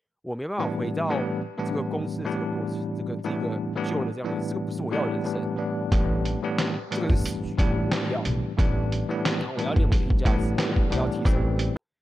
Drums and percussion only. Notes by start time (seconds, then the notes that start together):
5.92 kick, closed hi-hat
6.25 closed hi-hat
6.58 snare, closed hi-hat
6.92 closed hi-hat
7.10 kick
7.26 closed hi-hat
7.59 kick, closed hi-hat
7.92 snare, closed hi-hat
8.25 closed hi-hat
8.59 kick, closed hi-hat
8.92 closed hi-hat
9.25 snare, closed hi-hat
9.59 closed hi-hat
9.76 kick
9.92 kick, closed hi-hat
10.10 kick
10.25 kick, closed hi-hat
10.58 snare, closed hi-hat
10.76 kick
10.92 closed hi-hat
11.25 kick, closed hi-hat
11.59 closed hi-hat